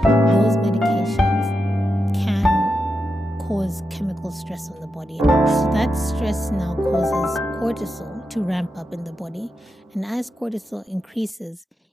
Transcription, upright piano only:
0, 0, Header, 1, 2, 480
1, 0, Start_track
1, 0, Key_signature, -1, "minor"
1, 0, Tempo, 1167315
1, 19, Time_signature, 4, 2, 24, 8
1, 499, Tempo, 1242236
1, 979, Tempo, 1336303
1, 1459, Tempo, 1459854
1, 1939, Tempo, 1526718
1, 3843, End_track
2, 0, Start_track
2, 0, Title_t, "Upright piano"
2, 0, Program_c, 0, 0
2, 0, Control_c, 0, 64, 127
2, 0, Note_on_c, 0, 82, 45
2, 20, Note_on_c, 0, 76, 64
2, 22, Note_on_c, 0, 52, 46
2, 24, Control_c, 0, 64, 0
2, 25, Note_on_c, 0, 55, 43
2, 26, Note_on_c, 0, 58, 41
2, 31, Note_on_c, 0, 61, 54
2, 72, Note_off_c, 0, 82, 0
2, 102, Control_c, 0, 64, 127
2, 335, Note_on_c, 0, 77, 65
2, 345, Note_off_c, 0, 76, 0
2, 490, Note_on_c, 0, 79, 71
2, 504, Note_off_c, 0, 77, 0
2, 977, Note_on_c, 0, 81, 68
2, 988, Note_off_c, 0, 79, 0
2, 1759, Note_off_c, 0, 81, 0
2, 1919, Note_on_c, 0, 38, 48
2, 1930, Note_on_c, 0, 50, 47
2, 1940, Note_off_c, 0, 52, 0
2, 1940, Note_on_c, 0, 53, 43
2, 1942, Note_off_c, 0, 55, 0
2, 1942, Note_off_c, 0, 58, 0
2, 1943, Control_c, 0, 64, 0
2, 1944, Note_off_c, 0, 61, 0
2, 1949, Note_on_c, 0, 60, 49
2, 1950, Note_on_c, 0, 81, 62
2, 1958, Note_on_c, 0, 64, 55
2, 1997, Control_c, 0, 64, 127
2, 2419, Note_on_c, 0, 67, 34
2, 2443, Note_on_c, 0, 72, 33
2, 2469, Note_on_c, 0, 76, 33
2, 2498, Note_on_c, 0, 79, 32
2, 2528, Note_on_c, 0, 84, 29
2, 2563, Note_on_c, 0, 88, 29
2, 2601, Note_on_c, 0, 91, 27
2, 3286, Note_off_c, 0, 38, 0
2, 3296, Note_off_c, 0, 50, 0
2, 3303, Note_off_c, 0, 81, 0
2, 3306, Note_off_c, 0, 53, 0
2, 3315, Note_off_c, 0, 60, 0
2, 3323, Note_off_c, 0, 64, 0
2, 3772, Note_off_c, 0, 67, 0
2, 3796, Note_off_c, 0, 72, 0
2, 3822, Note_off_c, 0, 76, 0
2, 3843, Note_off_c, 0, 79, 0
2, 3843, Note_off_c, 0, 84, 0
2, 3843, Note_off_c, 0, 88, 0
2, 3843, Note_off_c, 0, 91, 0
2, 3843, End_track
0, 0, End_of_file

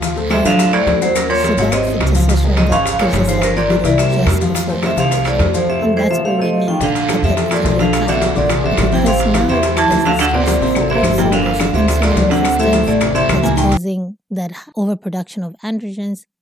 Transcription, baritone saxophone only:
0, 0, Header, 1, 2, 480
1, 0, Start_track
1, 0, Tempo, 282220
1, 46, Time_signature, 4, 2, 24, 8
1, 23423, End_track
2, 0, Start_track
2, 0, Title_t, "Baritone saxophone"
2, 0, Program_c, 0, 67
2, 529, Note_on_c, 0, 48, 87
2, 751, Note_off_c, 0, 48, 0
2, 767, Note_on_c, 0, 50, 93
2, 1215, Note_off_c, 0, 50, 0
2, 1244, Note_on_c, 0, 45, 88
2, 1694, Note_off_c, 0, 45, 0
2, 1717, Note_on_c, 0, 45, 67
2, 1947, Note_off_c, 0, 45, 0
2, 1961, Note_on_c, 0, 42, 77
2, 2182, Note_off_c, 0, 42, 0
2, 2192, Note_on_c, 0, 46, 81
2, 2648, Note_off_c, 0, 46, 0
2, 2680, Note_on_c, 0, 46, 71
2, 2909, Note_off_c, 0, 46, 0
2, 2917, Note_on_c, 0, 48, 72
2, 3371, Note_off_c, 0, 48, 0
2, 4381, Note_on_c, 0, 46, 79
2, 4601, Note_off_c, 0, 46, 0
2, 4615, Note_on_c, 0, 49, 87
2, 5062, Note_off_c, 0, 49, 0
2, 5102, Note_on_c, 0, 46, 82
2, 5546, Note_off_c, 0, 46, 0
2, 5581, Note_on_c, 0, 44, 71
2, 5802, Note_off_c, 0, 44, 0
2, 5816, Note_on_c, 0, 43, 80
2, 6040, Note_off_c, 0, 43, 0
2, 6062, Note_on_c, 0, 46, 85
2, 6506, Note_off_c, 0, 46, 0
2, 6545, Note_on_c, 0, 46, 71
2, 6765, Note_off_c, 0, 46, 0
2, 6800, Note_on_c, 0, 48, 72
2, 7236, Note_off_c, 0, 48, 0
2, 8246, Note_on_c, 0, 48, 82
2, 8456, Note_off_c, 0, 48, 0
2, 8484, Note_on_c, 0, 48, 95
2, 8919, Note_off_c, 0, 48, 0
2, 8956, Note_on_c, 0, 45, 84
2, 9395, Note_off_c, 0, 45, 0
2, 9436, Note_on_c, 0, 45, 66
2, 9651, Note_off_c, 0, 45, 0
2, 9669, Note_on_c, 0, 48, 89
2, 10111, Note_off_c, 0, 48, 0
2, 10137, Note_on_c, 0, 45, 70
2, 10245, Note_off_c, 0, 45, 0
2, 10391, Note_on_c, 0, 48, 74
2, 10609, Note_off_c, 0, 48, 0
2, 10632, Note_on_c, 0, 48, 76
2, 10849, Note_off_c, 0, 48, 0
2, 10903, Note_on_c, 0, 48, 70
2, 11329, Note_off_c, 0, 48, 0
2, 11379, Note_on_c, 0, 51, 70
2, 11584, Note_off_c, 0, 51, 0
2, 11607, Note_on_c, 0, 50, 84
2, 12263, Note_off_c, 0, 50, 0
2, 12314, Note_on_c, 0, 48, 75
2, 12753, Note_off_c, 0, 48, 0
2, 12782, Note_on_c, 0, 46, 75
2, 13226, Note_off_c, 0, 46, 0
2, 13264, Note_on_c, 0, 50, 78
2, 13707, Note_off_c, 0, 50, 0
2, 13744, Note_on_c, 0, 47, 81
2, 14187, Note_off_c, 0, 47, 0
2, 14233, Note_on_c, 0, 46, 75
2, 14672, Note_off_c, 0, 46, 0
2, 14715, Note_on_c, 0, 48, 75
2, 15152, Note_off_c, 0, 48, 0
2, 15191, Note_on_c, 0, 52, 72
2, 15407, Note_off_c, 0, 52, 0
2, 15423, Note_on_c, 0, 48, 81
2, 16089, Note_off_c, 0, 48, 0
2, 16136, Note_on_c, 0, 48, 87
2, 16582, Note_off_c, 0, 48, 0
2, 16625, Note_on_c, 0, 52, 82
2, 17066, Note_off_c, 0, 52, 0
2, 17103, Note_on_c, 0, 50, 76
2, 17209, Note_off_c, 0, 50, 0
2, 17347, Note_on_c, 0, 50, 87
2, 17452, Note_off_c, 0, 50, 0
2, 17576, Note_on_c, 0, 46, 79
2, 18467, Note_off_c, 0, 46, 0
2, 18542, Note_on_c, 0, 48, 81
2, 18984, Note_off_c, 0, 48, 0
2, 19008, Note_on_c, 0, 52, 73
2, 19224, Note_off_c, 0, 52, 0
2, 19234, Note_on_c, 0, 50, 82
2, 19912, Note_off_c, 0, 50, 0
2, 19961, Note_on_c, 0, 48, 81
2, 20412, Note_off_c, 0, 48, 0
2, 20449, Note_on_c, 0, 46, 82
2, 20896, Note_off_c, 0, 46, 0
2, 20905, Note_on_c, 0, 50, 83
2, 21363, Note_off_c, 0, 50, 0
2, 21414, Note_on_c, 0, 48, 84
2, 21858, Note_off_c, 0, 48, 0
2, 21888, Note_on_c, 0, 45, 84
2, 22334, Note_off_c, 0, 45, 0
2, 22357, Note_on_c, 0, 48, 86
2, 22808, Note_off_c, 0, 48, 0
2, 22833, Note_on_c, 0, 52, 83
2, 23063, Note_off_c, 0, 52, 0
2, 23071, Note_on_c, 0, 51, 89
2, 23423, Note_off_c, 0, 51, 0
2, 23423, End_track
0, 0, End_of_file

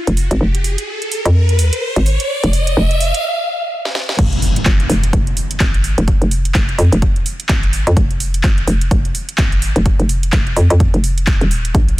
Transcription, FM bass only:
0, 0, Header, 1, 2, 480
1, 0, Start_track
1, 0, Key_signature, -4, "minor"
1, 0, Tempo, 472441
1, 414, Time_signature, 4, 2, 24, 8
1, 12187, End_track
2, 0, Start_track
2, 0, Title_t, "FM bass"
2, 0, Program_c, 0, 39
2, 75, Note_on_c, 0, 29, 94
2, 292, Note_off_c, 0, 29, 0
2, 315, Note_on_c, 0, 32, 98
2, 398, Note_off_c, 0, 32, 0
2, 414, Note_on_c, 0, 29, 98
2, 772, Note_off_c, 0, 29, 0
2, 1275, Note_on_c, 0, 41, 96
2, 1732, Note_off_c, 0, 41, 0
2, 1995, Note_on_c, 0, 32, 95
2, 2212, Note_off_c, 0, 32, 0
2, 2475, Note_on_c, 0, 29, 95
2, 2798, Note_off_c, 0, 29, 0
2, 2814, Note_on_c, 0, 29, 96
2, 3172, Note_off_c, 0, 29, 0
2, 4254, Note_on_c, 0, 29, 99
2, 4718, Note_off_c, 0, 29, 0
2, 4734, Note_on_c, 0, 31, 97
2, 4958, Note_off_c, 0, 31, 0
2, 4974, Note_on_c, 0, 29, 97
2, 5198, Note_off_c, 0, 29, 0
2, 5214, Note_on_c, 0, 29, 100
2, 5438, Note_off_c, 0, 29, 0
2, 5694, Note_on_c, 0, 32, 96
2, 6053, Note_off_c, 0, 32, 0
2, 6075, Note_on_c, 0, 29, 100
2, 6293, Note_off_c, 0, 29, 0
2, 6315, Note_on_c, 0, 29, 97
2, 6638, Note_off_c, 0, 29, 0
2, 6654, Note_on_c, 0, 29, 97
2, 6878, Note_off_c, 0, 29, 0
2, 6893, Note_on_c, 0, 41, 95
2, 7012, Note_off_c, 0, 41, 0
2, 7035, Note_on_c, 0, 29, 98
2, 7358, Note_off_c, 0, 29, 0
2, 7614, Note_on_c, 0, 32, 99
2, 7973, Note_off_c, 0, 32, 0
2, 7995, Note_on_c, 0, 41, 100
2, 8078, Note_off_c, 0, 41, 0
2, 8094, Note_on_c, 0, 29, 100
2, 8558, Note_off_c, 0, 29, 0
2, 8574, Note_on_c, 0, 31, 98
2, 8798, Note_off_c, 0, 31, 0
2, 8814, Note_on_c, 0, 29, 98
2, 9038, Note_off_c, 0, 29, 0
2, 9054, Note_on_c, 0, 29, 100
2, 9278, Note_off_c, 0, 29, 0
2, 9534, Note_on_c, 0, 32, 97
2, 9892, Note_off_c, 0, 32, 0
2, 9915, Note_on_c, 0, 29, 99
2, 10133, Note_off_c, 0, 29, 0
2, 10155, Note_on_c, 0, 29, 95
2, 10478, Note_off_c, 0, 29, 0
2, 10494, Note_on_c, 0, 29, 101
2, 10718, Note_off_c, 0, 29, 0
2, 10734, Note_on_c, 0, 41, 95
2, 10853, Note_off_c, 0, 41, 0
2, 10875, Note_on_c, 0, 41, 99
2, 11092, Note_off_c, 0, 41, 0
2, 11115, Note_on_c, 0, 29, 96
2, 11572, Note_off_c, 0, 29, 0
2, 11595, Note_on_c, 0, 27, 95
2, 11918, Note_off_c, 0, 27, 0
2, 11934, Note_on_c, 0, 34, 99
2, 12187, Note_off_c, 0, 34, 0
2, 12187, End_track
0, 0, End_of_file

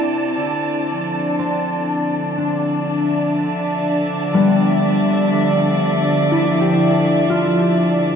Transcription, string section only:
0, 0, Header, 1, 2, 480
1, 0, Start_track
1, 0, Tempo, 983607
1, 204, Time_signature, 3, 2, 24, 8
1, 3979, End_track
2, 0, Start_track
2, 0, Title_t, "String section"
2, 0, Program_c, 0, 48
2, 0, Note_on_c, 0, 48, 72
2, 0, Note_on_c, 0, 60, 79
2, 0, Note_on_c, 0, 62, 63
2, 0, Note_on_c, 0, 69, 65
2, 0, Note_on_c, 0, 74, 71
2, 196, Note_on_c, 0, 50, 57
2, 201, Note_off_c, 0, 48, 0
2, 439, Note_on_c, 0, 53, 77
2, 1136, Note_off_c, 0, 69, 0
2, 1249, Note_off_c, 0, 74, 0
2, 1255, Note_on_c, 0, 74, 85
2, 1272, Note_off_c, 0, 60, 0
2, 1441, Note_on_c, 0, 76, 69
2, 3979, Note_off_c, 0, 50, 0
2, 3979, Note_off_c, 0, 53, 0
2, 3979, Note_off_c, 0, 62, 0
2, 3979, Note_off_c, 0, 74, 0
2, 3979, Note_off_c, 0, 76, 0
2, 3979, End_track
0, 0, End_of_file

